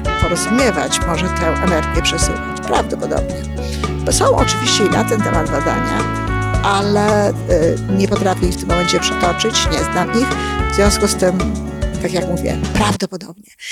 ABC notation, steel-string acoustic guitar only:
X:1
M:4/4
L:1/8
Q:"Swing 16ths" 1/4=111
K:Dlyd
V:1 name="Steel-string acoustic guitar"
[D,F,A,CF] [D,F,A,CF]2 [A,CF] [F,A,CF] [A,CF] [D,F,A,CF] [A,CF] | [D,F,A,CF] [D,F,A,CF]2 [A,CF] [F,A,CF] [A,CF] [D,F,A,CF] [A,CF] | [A,,E,F,A,CF] [A,,E,F,A,CF]2 [F,A,CF] [F,A,CF] [F,A,CF] [A,,E,F,A,CF] [F,A,CF] | [A,,E,F,A,CF] [A,,E,F,A,CF]2 [F,A,CF] [F,A,CF] [F,A,CF] [A,,E,F,A,CF] [A,CF] |
[D,F,A,CF] [D,F,A,CF]2 [A,CF] [F,A,CF] [A,CF] [D,F,A,CF] [A,CF] | [D,F,A,CF] [D,F,A,CF]2 [A,CF] [F,A,CF] [A,CF] [D,F,A,CF] [A,CF] |]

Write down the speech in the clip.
porozumiewać, może tę energię przesyłać. Prawdopodobnie. Bo są oczywiście i na ten temat badania, ale y, nie potrafię ich w tym momencie przytoczyć, nie znam ich. W związku z tym, tak jak mówię, prawdopodobnie.